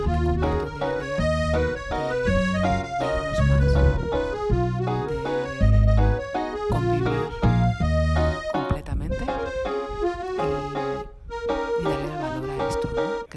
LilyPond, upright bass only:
\new Staff \with { instrumentName = "Upright bass" } { \clef bass \time 3/4 \key ees \minor \tempo 4 = 163 ees,2 r4 | dis,2 r4 | ges,2 r4 | des,2 r4 |
b,,2 r4 | aes,,2 r4 | bes,,2 bes,,4 | ees,2 r4 |
\key des \major r2. | r2. | r2. | r2. | }